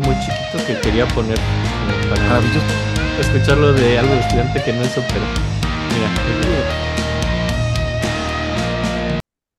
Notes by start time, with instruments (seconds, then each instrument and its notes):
Already playing: lead electric guitar F5
0.04 picked electric bass C1, distorted electric guitar C2 G2, kick, crash
0.30 lead electric guitar D#5, crash
0.57 snare, crash
0.83 picked electric bass D#1, distorted electric guitar D#2 A#2 D#3, kick, crash
1.09 picked electric bass C1, distorted electric guitar C2 G2, kick, crash
1.36 picked electric bass G#1, distorted electric guitar G#2 D#3 G#3, kick, crash
1.64 picked electric bass A#1, distorted electric guitar A#2 F3 A#3, snare
1.89 picked electric bass G#1, distorted electric guitar G#2 D#3 G#3, lead electric guitar A#4, mid tom
2.03 floor tom
2.16 picked electric bass G#1, distorted electric guitar G#2 D#3 G#3, lead electric guitar C5, kick, crash
2.42 lead electric guitar C5, crash
2.68 snare, crash
2.96 picked electric bass D#2, distorted electric guitar D#3 A#3 D#4, lead electric guitar C5, kick, crash
3.23 picked electric bass G#1, distorted electric guitar G#2 D#3, kick, crash
3.50 picked electric bass G#1, distorted electric guitar G#2 D#3, kick, crash
3.76 picked electric bass G#1, distorted electric guitar G#2 D#3 G#3, snare, crash
4.04 lead electric guitar F5, crash
4.30 picked electric bass G#1, distorted electric guitar G#2 D#3, kick, crash
4.58 lead electric guitar D#5, crash
4.83 snare, crash
5.09 picked electric bass A#1, distorted electric guitar A#2 F3 A#3, kick, crash
5.36 picked electric bass G#1, distorted electric guitar G#2 D#3, kick, crash
5.63 picked electric bass D#2, distorted electric guitar D#3 A#3 D#4, kick, crash
5.90 picked electric bass F2, distorted electric guitar F3 C4 F4, snare, crash
6.16 picked electric bass D#2, distorted electric guitar D#3 A#3 D#4, lead electric guitar C5, kick, crash
6.43 picked electric bass D#1, distorted electric guitar D#2 A#2 D#3, lead electric guitar C#5, kick, crash
6.70 lead electric guitar D#5, crash
6.97 snare, crash
7.22 picked electric bass A#1, distorted electric guitar A#2 F3 A#3, kick, crash
7.49 picked electric bass D#1, distorted electric guitar D#2 A#2, kick, crash
7.76 picked electric bass D#1, distorted electric guitar D#2 A#2, kick, crash
8.02 picked electric bass D#1, distorted electric guitar D#2 A#2 D#3, snare, crash
8.29 crash
8.55 picked electric bass A#1, distorted electric guitar A#2 F3 A#3, snare
8.84 snare
9.10 high tom